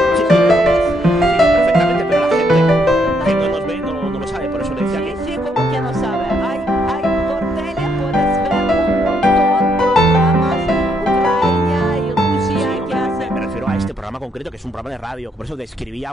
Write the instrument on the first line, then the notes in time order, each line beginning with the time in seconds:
grand piano
Already playing: G4 C5
0.12 E4
0.30 F3 D5
0.49 A4 E5
0.66 F4 D5
0.85 D4
1.04 F3
1.21 G4 F5
1.39 D4 E5
1.57 B3
1.75 F3 F5
1.94 G4
2.12 D4 D5
2.31 B3 A4
2.50 E3 B4
2.68 G4 D5
2.87 E4 C5
3.06 C4
3.25 G3 D5
3.45 G4
3.64 D4
3.83 C4
4.02 G3
4.21 G4
4.41 D4
4.61 C4
4.80 G3
4.99 G4
5.18 D4
5.37 B3
5.56 C3 A4 A5
5.74 G4 G5
5.94 G3 C4 E4
6.13 F4 F5
6.30 G3 C4 E4 E5
6.67 G3 C4 E4 G4 G5
7.03 G3 C4 E4 E5
7.41 G3 C4 E4
7.77 D3 F4 F5
8.14 G3 B3 D4 G4 G5
8.51 G3 B3 D4 F4 F5
8.69 E4 E5
8.87 G3 B3 D4
9.06 F4 F5
9.23 G3 B3 D4 G4 G5
9.60 G3 B3 D4
9.79 B4 B5
9.96 E2 A4 A5
10.15 G4 G5
10.34 G3 C4
10.51 F4 F5
10.68 G3 C4 E4 E5
11.06 G3 C4 G4 G5
11.25 B4 B5
11.42 F2 A4 A5
11.80 D3 A3 F4
12.17 G2 A4 A5
12.55 G3 C4 E4
12.92 G3 C4 E4 G4 G5
13.30 G3 C4 E4
13.67 G2